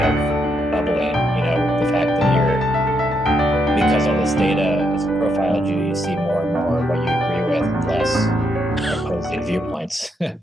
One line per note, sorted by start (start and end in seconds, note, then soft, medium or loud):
0.03 1.11 D2 medium
0.03 0.26 F#5 medium
0.17 0.39 D5 medium
0.30 0.53 A4 medium
0.44 0.67 D4 medium
0.44 0.67 F#5 medium
0.59 0.81 D5 medium
0.73 0.96 D4 medium
0.73 0.95 A4 medium
0.87 1.09 D5 medium
1.00 1.14 F#5 medium
1.14 2.19 B1 medium
1.14 1.36 G5 medium
1.28 1.50 D5 medium
1.42 1.63 B4 medium
1.56 1.77 D4 medium
1.56 1.77 G5 medium
1.69 1.90 D5 medium
1.81 2.03 D4 medium
1.81 2.03 B4 medium
1.95 2.16 D5 medium
2.08 2.22 G5 medium
2.21 3.23 C2 medium
2.21 2.42 A5 medium
2.34 2.55 E5 medium
2.48 2.69 A4 medium
2.61 2.82 A5 medium
2.74 2.95 E5 medium
2.87 3.08 A4 medium
2.99 3.21 E5 medium
3.11 3.25 A5 medium
3.26 3.79 D2 medium
3.26 3.47 G5 medium
3.39 3.61 D5 medium
3.53 3.75 B4 medium
3.67 3.81 D4 medium
3.67 3.81 G5 medium
3.81 4.36 D2 medium
3.81 4.03 F#5 medium
3.94 4.17 D5 medium
4.08 4.31 C5 medium
4.23 4.37 D4 medium
4.23 4.37 F#5 medium
4.36 5.46 G1 medium
4.36 5.47 G2 medium
4.36 4.60 G5 medium
4.51 4.74 D5 medium
4.66 4.88 B4 medium
4.79 5.02 D4 soft
4.79 5.02 G5 medium
4.94 5.17 D5 soft
5.08 5.31 D4 medium
5.08 5.31 B4 medium
5.22 5.45 D5 medium
5.36 5.50 G5 medium
5.50 6.52 G2 medium
5.64 5.85 D3 soft
5.77 5.98 G4 soft
5.90 6.11 B4 soft
6.04 6.25 G5 medium
6.17 6.38 D5 medium
6.29 6.50 B4 medium
6.43 6.56 D4 medium
6.55 7.56 E2 medium
6.69 6.89 B2 medium
6.81 7.02 G4 medium
6.94 7.15 B4 medium
7.07 7.28 G5 medium
7.21 7.42 D5 medium
7.34 7.55 B4 medium
7.47 7.60 D4 medium
7.61 8.12 A1 medium
7.74 7.95 E2 medium
7.87 8.08 G4 medium
8.00 8.14 C5 medium
8.14 8.68 A1 medium
8.29 8.50 E2 medium
8.41 8.63 G4 medium
8.55 8.69 C#5 medium
8.69 9.74 D2 medium
8.83 9.04 A2 soft
8.96 9.18 F#4 soft
9.11 9.32 D5 soft
9.24 9.46 F#5 medium
9.38 9.60 D5 soft
9.52 9.73 F#4 soft
9.66 9.74 D4 soft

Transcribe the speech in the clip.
of bubbling. You know, the fact that you're because all this data is profiled you, you see more and more of what you agree with and less opposing viewpoints.